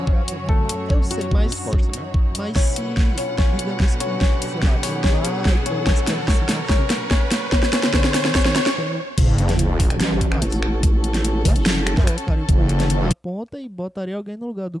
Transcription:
Already playing: string section F#2 F#3 C#4 F#4 C#5, grand piano C#4 C#5, riser
0.07 kick
0.28 closed hi-hat
0.49 grand piano A3 A4, kick
0.69 closed hi-hat
0.90 kick
1.11 grand piano F#3 F#4, closed hi-hat
1.21 closed hi-hat
1.31 kick
1.52 closed hi-hat
1.73 kick
1.93 closed hi-hat
2.14 kick
2.35 closed hi-hat
2.56 string section B2 D3 F#3 B4 F#5, grand piano C#4 C#5, kick, snare
2.76 closed hi-hat
2.97 kick, snare
3.18 grand piano C#4 C#5, open hi-hat
3.38 grand piano C#4 C#5, kick, snare
3.59 closed hi-hat
3.80 kick, snare
4.00 grand piano C#4 C#5, closed hi-hat
4.21 grand piano C#4 C#5, kick, snare
4.42 closed hi-hat
4.62 kick, snare
4.83 grand piano C#4 C#5, open hi-hat
5.04 grand piano C#4 C#5, kick, snare
5.25 closed hi-hat
5.45 kick, snare
5.66 grand piano C#4 C#5, closed hi-hat
5.87 grand piano C#4 C#5, kick, snare
6.07 snare, closed hi-hat
6.28 grand piano C#4 C#5, kick, snare
6.49 snare, open hi-hat
6.69 grand piano C#4 C#5, kick, snare
6.90 snare, closed hi-hat
7.11 grand piano C#4 C#5, kick, snare
7.31 snare, closed hi-hat
7.52 grand piano C#4 C#5, kick, snare
7.63 snare
7.73 grand piano C#4 C#5, snare, closed hi-hat
7.83 snare, closed hi-hat
7.93 grand piano C#4 C#5, kick, snare
8.04 snare
8.14 grand piano C#4 C#5, snare, open hi-hat
8.25 snare
8.35 grand piano C#4 C#5, kick, snare
8.45 snare
8.56 grand piano C#4 C#5, snare, closed hi-hat
8.66 snare
9.18 wobble bass F#1, string section C#4 F#4 A4, kick, closed hi-hat, crash, sub drop
9.38 closed hi-hat
9.49 snare, closed hi-hat
9.59 closed hi-hat
9.80 kick, open hi-hat
9.90 finger snap, closed hi-hat
10.00 wobble bass A1, snare, closed hi-hat
10.21 kick, closed hi-hat
10.32 finger snap
10.42 wobble bass A1, closed hi-hat
10.52 closed hi-hat
10.62 finger snap
10.83 wobble bass A1, kick, closed hi-hat
11.04 closed hi-hat
11.14 snare, closed hi-hat
11.25 closed hi-hat
11.45 wobble bass F#1, kick, open hi-hat
11.56 wobble bass F#1, closed hi-hat
11.66 snare, closed hi-hat
11.87 finger snap, closed hi-hat
11.97 wobble bass F#2, kick, snare
12.07 finger snap, closed hi-hat
12.18 closed hi-hat
12.28 kick
12.49 wobble bass F#1, kick, closed hi-hat
12.69 closed hi-hat
12.80 snare, closed hi-hat
12.90 closed hi-hat

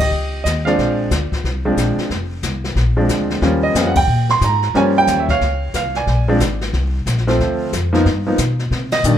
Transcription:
Already playing: upright bass C2
0.00 grand piano G4 D#5
0.11 upright bass C#2, brush sweep
0.44 upright bass D#2, grand piano D#5, kick, snare, hi-hat pedal
0.65 grand piano F3 G#3 C4 D4 D5 F5, snare
0.78 upright bass A#1, brush sweep, kick, snare
1.11 upright bass D2, kick, snare, hi-hat pedal
1.32 kick, snare
1.44 upright bass C2, brush sweep, kick, snare
1.65 grand piano F3 G#3 C4 D4
1.77 upright bass A#1, kick, snare, hi-hat pedal
1.98 muted upright bass stroke, snare
2.10 upright bass F1, brush sweep, kick, snare
2.43 upright bass C2, kick, snare, hi-hat pedal
2.64 snare
2.75 upright bass A#1, brush sweep, kick, snare
2.97 grand piano F3 G#3 C4 D4
3.08 upright bass D2, kick, snare, hi-hat pedal
3.30 snare
3.42 upright bass D#2, grand piano F3 G3 A#3 C#4, brush sweep, kick, snare
3.63 grand piano D#5
3.75 upright bass F2, grand piano F3 G3 A#3 C#4, kick, snare, hi-hat pedal
3.87 grand piano F#5
3.95 grand piano G5, kick, ride
4.07 upright bass A#2, brush sweep
4.29 grand piano C6, snare
4.41 upright bass G#2, grand piano A#5, kick, snare, hi-hat pedal
4.62 snare
4.74 upright bass G2, grand piano F3 G3 A#3 C#4 C#5 G#5, brush sweep, kick, snare
4.98 grand piano G5
5.07 upright bass D#2, kick, snare, hi-hat pedal
5.20 grand piano E5
5.29 grand piano C#5 F5, kick, snare
5.41 upright bass C#2, brush sweep, kick, snare
5.74 upright bass C2, grand piano F5, kick, snare, hi-hat pedal
5.95 grand piano D5 G#5, snare
6.07 upright bass A#1, brush sweep, kick, snare
6.28 grand piano F3 G#3 C4 D4
6.40 upright bass G#1, kick, snare, hi-hat pedal
6.61 snare
6.73 upright bass C2, brush sweep, kick, snare
7.06 upright bass A#1, kick, snare, hi-hat pedal
7.18 snare
7.27 grand piano F3 A3 C4 F4, snare
7.29 snare
7.39 upright bass D2, brush sweep, kick, snare
7.73 upright bass F2, kick, snare, hi-hat pedal
7.93 grand piano F3 A#3 B3 D#4, snare
8.05 upright bass G2, brush sweep, kick, snare
8.27 grand piano F3 A#3 B3 D#4
8.38 upright bass B2, kick, snare, hi-hat pedal
8.59 snare
8.71 upright bass C3, brush sweep, kick, snare
8.92 grand piano D#5, snare, ride
9.04 upright bass A#2, grand piano D#3 G3 A#3 D4, hi-hat pedal

